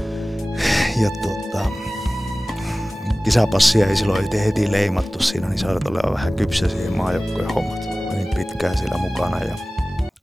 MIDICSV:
0, 0, Header, 1, 6, 480
1, 0, Start_track
1, 0, Key_signature, 3, "major"
1, 0, Tempo, 834608
1, 1908, Time_signature, 4, 2, 24, 8
1, 5804, End_track
2, 0, Start_track
2, 0, Title_t, "Violin section"
2, 0, Program_c, 0, 48
2, 239, Note_on_c, 0, 80, 73
2, 457, Note_off_c, 0, 80, 0
2, 476, Note_on_c, 0, 81, 89
2, 912, Note_off_c, 0, 81, 0
2, 912, Note_on_c, 0, 82, 69
2, 950, Note_off_c, 0, 82, 0
2, 950, Note_on_c, 0, 83, 96
2, 1429, Note_off_c, 0, 83, 0
2, 1437, Note_on_c, 0, 81, 85
2, 1672, Note_off_c, 0, 81, 0
2, 1678, Note_on_c, 0, 81, 91
2, 3090, Note_off_c, 0, 81, 0
2, 4073, Note_on_c, 0, 76, 75
2, 4293, Note_off_c, 0, 76, 0
2, 4317, Note_on_c, 0, 78, 83
2, 4752, Note_off_c, 0, 78, 0
2, 4754, Note_on_c, 0, 79, 64
2, 4791, Note_off_c, 0, 79, 0
2, 4802, Note_on_c, 0, 80, 90
2, 5514, Note_off_c, 0, 80, 0
2, 5521, Note_on_c, 0, 81, 94
2, 5754, Note_off_c, 0, 81, 0
2, 5758, Note_on_c, 0, 78, 100
2, 5804, Note_off_c, 0, 78, 0
2, 5804, End_track
3, 0, Start_track
3, 0, Title_t, "Tine electric piano"
3, 0, Program_c, 1, 4
3, 0, Note_on_c, 1, 57, 93
3, 0, Note_on_c, 1, 64, 90
3, 0, Note_on_c, 1, 68, 84
3, 0, Note_on_c, 1, 73, 106
3, 99, Control_c, 1, 64, 127
3, 303, Note_off_c, 1, 57, 0
3, 306, Note_off_c, 1, 64, 0
3, 310, Note_off_c, 1, 68, 0
3, 313, Note_off_c, 1, 73, 0
3, 329, Note_on_c, 1, 57, 66
3, 336, Note_on_c, 1, 64, 56
3, 344, Note_on_c, 1, 56, 59
3, 349, Note_on_c, 1, 71, 65
3, 660, Note_off_c, 1, 57, 0
3, 663, Note_off_c, 1, 64, 0
3, 667, Note_off_c, 1, 56, 0
3, 670, Note_off_c, 1, 71, 0
3, 693, Note_on_c, 1, 57, 71
3, 698, Note_on_c, 1, 64, 61
3, 706, Note_on_c, 1, 56, 62
3, 710, Note_on_c, 1, 71, 55
3, 746, Note_off_c, 1, 71, 0
3, 749, Note_on_c, 1, 73, 78
3, 1558, Note_off_c, 1, 57, 0
3, 1560, Note_off_c, 1, 64, 0
3, 1564, Note_off_c, 1, 56, 0
3, 1585, Note_off_c, 1, 73, 0
3, 1894, Note_on_c, 1, 57, 86
3, 1901, Note_on_c, 1, 64, 73
3, 1904, Note_on_c, 1, 56, 73
3, 1914, Note_on_c, 1, 73, 92
3, 1916, Control_c, 1, 64, 0
3, 2012, Control_c, 1, 64, 127
3, 2222, Note_off_c, 1, 57, 0
3, 2226, Note_off_c, 1, 64, 0
3, 2227, Note_off_c, 1, 56, 0
3, 2232, Note_off_c, 1, 73, 0
3, 2250, Note_on_c, 1, 57, 68
3, 2258, Note_on_c, 1, 64, 69
3, 2265, Note_on_c, 1, 56, 66
3, 2269, Note_on_c, 1, 71, 81
3, 2580, Note_off_c, 1, 57, 0
3, 2584, Note_off_c, 1, 64, 0
3, 2588, Note_off_c, 1, 56, 0
3, 2590, Note_off_c, 1, 71, 0
3, 2613, Note_on_c, 1, 57, 83
3, 2618, Note_on_c, 1, 64, 69
3, 2626, Note_on_c, 1, 56, 73
3, 2632, Note_on_c, 1, 73, 85
3, 3477, Note_off_c, 1, 57, 0
3, 3480, Note_off_c, 1, 64, 0
3, 3484, Note_off_c, 1, 56, 0
3, 3487, Note_off_c, 1, 73, 0
3, 3576, Note_on_c, 1, 57, 72
3, 3584, Note_on_c, 1, 64, 73
3, 3589, Note_on_c, 1, 68, 64
3, 3596, Note_on_c, 1, 73, 81
3, 3796, Note_off_c, 1, 57, 0
3, 3800, Note_off_c, 1, 64, 0
3, 3802, Note_off_c, 1, 68, 0
3, 3806, Note_off_c, 1, 73, 0
3, 3818, Note_on_c, 1, 57, 89
3, 3822, Note_on_c, 1, 64, 83
3, 3828, Note_on_c, 1, 68, 82
3, 3834, Control_c, 1, 64, 0
3, 3836, Note_on_c, 1, 73, 98
3, 3928, Control_c, 1, 64, 127
3, 4144, Note_off_c, 1, 57, 0
3, 4146, Note_off_c, 1, 64, 0
3, 4149, Note_off_c, 1, 68, 0
3, 4153, Note_off_c, 1, 73, 0
3, 4175, Note_on_c, 1, 57, 62
3, 4181, Note_on_c, 1, 64, 57
3, 4187, Note_on_c, 1, 68, 52
3, 4193, Note_on_c, 1, 73, 61
3, 4503, Note_off_c, 1, 57, 0
3, 4505, Note_off_c, 1, 64, 0
3, 4509, Note_off_c, 1, 68, 0
3, 4511, Note_off_c, 1, 73, 0
3, 4537, Note_on_c, 1, 57, 71
3, 4544, Note_on_c, 1, 64, 60
3, 4550, Note_on_c, 1, 68, 61
3, 4558, Note_on_c, 1, 72, 55
3, 4590, Note_off_c, 1, 72, 0
3, 4592, Note_on_c, 1, 73, 71
3, 5399, Note_off_c, 1, 57, 0
3, 5403, Note_off_c, 1, 64, 0
3, 5406, Note_off_c, 1, 68, 0
3, 5427, Note_off_c, 1, 73, 0
3, 5736, Note_on_c, 1, 56, 82
3, 5743, Note_on_c, 1, 64, 69
3, 5749, Note_on_c, 1, 66, 69
3, 5754, Control_c, 1, 64, 0
3, 5755, Note_on_c, 1, 74, 83
3, 5804, Note_off_c, 1, 56, 0
3, 5804, Note_off_c, 1, 64, 0
3, 5804, Note_off_c, 1, 66, 0
3, 5804, Note_off_c, 1, 74, 0
3, 5804, End_track
4, 0, Start_track
4, 0, Title_t, "Fingered electric bass"
4, 0, Program_c, 2, 33
4, 0, Note_on_c, 2, 33, 82
4, 805, Note_off_c, 2, 33, 0
4, 1187, Note_on_c, 2, 35, 84
4, 1400, Note_off_c, 2, 35, 0
4, 1429, Note_on_c, 2, 33, 88
4, 1641, Note_off_c, 2, 33, 0
4, 1788, Note_on_c, 2, 32, 75
4, 1894, Note_off_c, 2, 32, 0
4, 1907, Note_on_c, 2, 33, 81
4, 2724, Note_off_c, 2, 33, 0
4, 3113, Note_on_c, 2, 33, 83
4, 3323, Note_off_c, 2, 33, 0
4, 3474, Note_on_c, 2, 37, 74
4, 3577, Note_off_c, 2, 37, 0
4, 3595, Note_on_c, 2, 30, 86
4, 3698, Note_off_c, 2, 30, 0
4, 3714, Note_on_c, 2, 32, 72
4, 3817, Note_off_c, 2, 32, 0
4, 3829, Note_on_c, 2, 33, 75
4, 4645, Note_off_c, 2, 33, 0
4, 5028, Note_on_c, 2, 35, 84
4, 5274, Note_off_c, 2, 35, 0
4, 5274, Note_on_c, 2, 33, 78
4, 5483, Note_off_c, 2, 33, 0
4, 5631, Note_on_c, 2, 30, 76
4, 5735, Note_off_c, 2, 30, 0
4, 5749, Note_on_c, 2, 28, 92
4, 5804, Note_off_c, 2, 28, 0
4, 5804, End_track
5, 0, Start_track
5, 0, Title_t, "Muted fingered electric bass strokes"
5, 1071, Note_on_c, 9, 29, 41
5, 1129, Note_off_c, 9, 29, 0
5, 2994, Note_on_c, 9, 29, 45
5, 3051, Note_off_c, 9, 29, 0
5, 4916, Note_on_c, 9, 29, 44
5, 4974, Note_off_c, 9, 29, 0
5, 5804, End_track
6, 0, Start_track
6, 0, Title_t, "Drums"
6, 223, Note_on_c, 9, 42, 65
6, 280, Note_off_c, 9, 42, 0
6, 340, Note_on_c, 9, 42, 51
6, 398, Note_off_c, 9, 42, 0
6, 467, Note_on_c, 9, 42, 74
6, 471, Note_on_c, 9, 37, 107
6, 525, Note_off_c, 9, 42, 0
6, 528, Note_off_c, 9, 37, 0
6, 589, Note_on_c, 9, 42, 30
6, 647, Note_off_c, 9, 42, 0
6, 712, Note_on_c, 9, 42, 58
6, 769, Note_off_c, 9, 42, 0
6, 819, Note_on_c, 9, 42, 52
6, 877, Note_off_c, 9, 42, 0
6, 945, Note_on_c, 9, 42, 69
6, 946, Note_on_c, 9, 36, 69
6, 1003, Note_off_c, 9, 36, 0
6, 1003, Note_off_c, 9, 42, 0
6, 1061, Note_on_c, 9, 42, 30
6, 1119, Note_off_c, 9, 42, 0
6, 1183, Note_on_c, 9, 42, 53
6, 1184, Note_on_c, 9, 36, 82
6, 1240, Note_off_c, 9, 42, 0
6, 1241, Note_off_c, 9, 36, 0
6, 1308, Note_on_c, 9, 42, 54
6, 1365, Note_off_c, 9, 42, 0
6, 1427, Note_on_c, 9, 42, 83
6, 1434, Note_on_c, 9, 37, 100
6, 1485, Note_off_c, 9, 42, 0
6, 1491, Note_off_c, 9, 37, 0
6, 1545, Note_on_c, 9, 42, 29
6, 1603, Note_off_c, 9, 42, 0
6, 1668, Note_on_c, 9, 42, 65
6, 1725, Note_off_c, 9, 42, 0
6, 1786, Note_on_c, 9, 36, 89
6, 1787, Note_on_c, 9, 42, 52
6, 1844, Note_off_c, 9, 36, 0
6, 1845, Note_off_c, 9, 42, 0
6, 1905, Note_on_c, 9, 36, 96
6, 1905, Note_on_c, 9, 42, 74
6, 1962, Note_off_c, 9, 36, 0
6, 1963, Note_off_c, 9, 42, 0
6, 2024, Note_on_c, 9, 42, 34
6, 2036, Note_on_c, 9, 37, 34
6, 2081, Note_off_c, 9, 42, 0
6, 2093, Note_off_c, 9, 37, 0
6, 2142, Note_on_c, 9, 42, 58
6, 2199, Note_off_c, 9, 42, 0
6, 2260, Note_on_c, 9, 42, 47
6, 2317, Note_off_c, 9, 42, 0
6, 2387, Note_on_c, 9, 42, 70
6, 2390, Note_on_c, 9, 37, 109
6, 2444, Note_off_c, 9, 42, 0
6, 2448, Note_off_c, 9, 37, 0
6, 2510, Note_on_c, 9, 42, 32
6, 2567, Note_off_c, 9, 42, 0
6, 2628, Note_on_c, 9, 42, 60
6, 2686, Note_off_c, 9, 42, 0
6, 2739, Note_on_c, 9, 42, 52
6, 2797, Note_off_c, 9, 42, 0
6, 2866, Note_on_c, 9, 36, 73
6, 2869, Note_on_c, 9, 38, 40
6, 2924, Note_off_c, 9, 36, 0
6, 2927, Note_off_c, 9, 38, 0
6, 2991, Note_on_c, 9, 38, 41
6, 3049, Note_off_c, 9, 38, 0
6, 3224, Note_on_c, 9, 48, 68
6, 3281, Note_off_c, 9, 48, 0
6, 3344, Note_on_c, 9, 47, 72
6, 3401, Note_off_c, 9, 47, 0
6, 3584, Note_on_c, 9, 43, 79
6, 3641, Note_off_c, 9, 43, 0
6, 3702, Note_on_c, 9, 43, 84
6, 3759, Note_off_c, 9, 43, 0
6, 3825, Note_on_c, 9, 49, 70
6, 3826, Note_on_c, 9, 36, 99
6, 3883, Note_off_c, 9, 36, 0
6, 3883, Note_off_c, 9, 49, 0
6, 3941, Note_on_c, 9, 42, 29
6, 3953, Note_on_c, 9, 37, 31
6, 3998, Note_off_c, 9, 42, 0
6, 4010, Note_off_c, 9, 37, 0
6, 4062, Note_on_c, 9, 42, 57
6, 4120, Note_off_c, 9, 42, 0
6, 4183, Note_on_c, 9, 42, 47
6, 4241, Note_off_c, 9, 42, 0
6, 4307, Note_on_c, 9, 42, 75
6, 4311, Note_on_c, 9, 37, 112
6, 4365, Note_off_c, 9, 42, 0
6, 4368, Note_off_c, 9, 37, 0
6, 4429, Note_on_c, 9, 42, 33
6, 4487, Note_off_c, 9, 42, 0
6, 4552, Note_on_c, 9, 42, 58
6, 4609, Note_off_c, 9, 42, 0
6, 4660, Note_on_c, 9, 42, 49
6, 4718, Note_off_c, 9, 42, 0
6, 4783, Note_on_c, 9, 42, 68
6, 4787, Note_on_c, 9, 36, 69
6, 4840, Note_off_c, 9, 42, 0
6, 4844, Note_off_c, 9, 36, 0
6, 5023, Note_on_c, 9, 42, 52
6, 5025, Note_on_c, 9, 36, 81
6, 5081, Note_off_c, 9, 42, 0
6, 5083, Note_off_c, 9, 36, 0
6, 5148, Note_on_c, 9, 42, 58
6, 5206, Note_off_c, 9, 42, 0
6, 5267, Note_on_c, 9, 42, 84
6, 5273, Note_on_c, 9, 37, 93
6, 5325, Note_off_c, 9, 42, 0
6, 5331, Note_off_c, 9, 37, 0
6, 5382, Note_on_c, 9, 42, 28
6, 5440, Note_off_c, 9, 42, 0
6, 5504, Note_on_c, 9, 42, 64
6, 5561, Note_off_c, 9, 42, 0
6, 5627, Note_on_c, 9, 36, 90
6, 5629, Note_on_c, 9, 42, 53
6, 5632, Note_on_c, 9, 37, 31
6, 5685, Note_off_c, 9, 36, 0
6, 5686, Note_off_c, 9, 42, 0
6, 5690, Note_off_c, 9, 37, 0
6, 5744, Note_on_c, 9, 42, 70
6, 5745, Note_on_c, 9, 36, 103
6, 5801, Note_off_c, 9, 42, 0
6, 5803, Note_off_c, 9, 36, 0
6, 5804, End_track
0, 0, End_of_file